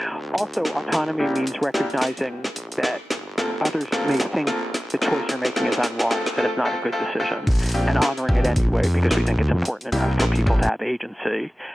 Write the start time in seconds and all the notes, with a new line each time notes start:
0.10 D2
0.38 kick, closed hi-hat
0.53 closed hi-hat
0.65 snare
0.92 A#1, kick, snare, closed hi-hat
1.19 C2 A#3 D4 E4 G4
1.36 closed hi-hat
1.47 kick, closed hi-hat
1.63 closed hi-hat
1.74 A#3 D4 E4 G4, snare
1.90 closed hi-hat
1.98 snare, closed hi-hat
2.01 kick, closed hi-hat
2.17 A#1, closed hi-hat
2.44 snare
2.56 A#1, kick, closed hi-hat
2.72 closed hi-hat
2.83 snare
3.10 G1, kick, snare, closed hi-hat
3.38 A#3 C4 F4 A4, snare
3.65 kick, snare, closed hi-hat
3.81 closed hi-hat
3.92 G2 A#3 C4 F4 A4, snare
4.08 closed hi-hat
4.11 closed hi-hat
4.14 closed hi-hat
4.17 kick, snare, closed hi-hat
4.20 closed hi-hat
4.47 A#1 A#3 C4 F4 A4, snare
4.74 kick, snare, closed hi-hat
4.90 closed hi-hat
5.01 A#3 C4 F4 A4, snare
5.29 C2, kick, snare, closed hi-hat
5.45 snare
5.56 D2 A3 C4 F4 A4, snare
5.72 snare, closed hi-hat
5.83 kick, snare, closed hi-hat
5.99 D2, snare, closed hi-hat
6.11 A3 C4 F4 A4, snare
6.26 snare
6.38 A3 C4 F4 A4
6.65 A3 C4 F4 A4
6.92 A3 C4 F4 A4
7.20 A3 C4 F4 A4
7.47 A#1, kick, closed hi-hat, crash
7.51 closed hi-hat
7.55 closed hi-hat
7.59 closed hi-hat
7.63 closed hi-hat
7.66 closed hi-hat
7.69 closed hi-hat
7.72 C4 D4 F4 G4, closed hi-hat
8.02 snare, closed hi-hat
8.18 closed hi-hat
8.29 A#1 C4 D4 F4 G4, kick
8.45 D2, closed hi-hat
8.56 A#1, kick, closed hi-hat
8.83 F2, open hi-hat
9.11 A#1, snare, closed hi-hat
9.27 closed hi-hat
9.38 D2
9.53 F2
9.65 closed hi-hat
9.81 closed hi-hat
9.92 C2 A#3 D4 E4 G4, open hi-hat
10.19 A#1, snare, closed hi-hat
10.35 closed hi-hat
10.46 A#3 D4 E4 G4, kick, snare
10.63 closed hi-hat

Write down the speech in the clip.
Also, autonomy means recognizing that others may think the choice you're making is unwise, that it's not a good decision, and honoring it anyway because we think it's important enough for people to have agency,